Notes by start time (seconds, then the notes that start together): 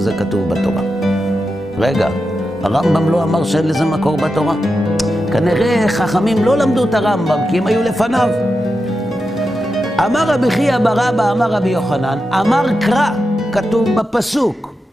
Already playing: E3 G3 B3
0.10 B4 E5
0.31 B3
0.55 G3 C5 E5
0.78 B3
1.02 G2 B4 D5
1.27 G3
1.47 G4
1.73 B3
1.94 F#2 A4 C5
2.16 A3
2.39 F#3
2.60 D4
2.83 G2 G4 B4
3.07 G3
3.29 D3
3.50 D4
3.74 D5 G5
3.96 G3
4.18 D3 C5 E5
4.40 D4
4.63 G#2 G#4 C#5
4.85 E3
5.08 E4
5.27 E3
5.49 G#4 B4
5.73 G#3
5.94 E4
6.15 E3
6.36 A2 F#4 A4
6.59 F#3
6.82 A3
7.03 C#4
7.26 C#5 F#5
7.48 F#3
7.71 A3 C#5 E5
7.94 C#4
8.16 A#2 B4 D#5
8.40 G3
8.64 G4
8.88 C#4
9.11 C#5
9.20 D#5
9.28 C#5
9.36 G3 D#5
9.47 C#5
9.55 D#5
9.61 G4 C#5
9.73 D#5
9.83 A#4 C#5
9.92 C#4
10.18 B2 F#4 B4
10.46 F#3
10.76 B3
11.04 D#4
11.62 F#3
11.91 B3
12.20 D#4
12.44 E3 C#5
12.69 G#3
12.94 B3
13.17 G#3
13.38 A3 B4
13.63 G#3 A4
13.86 B3 F#4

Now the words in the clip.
זה כתוב בתורה. רגע, הרמב"ם לא אמר שאין לזה מקור בתורה? כנראה חכמים לא למדו את הרמב"ם, כי הם היו לפניו. אמר רבי חייא בר אבא, אמר רבי יוחנן, אמר קרא, כתוב בפסוק,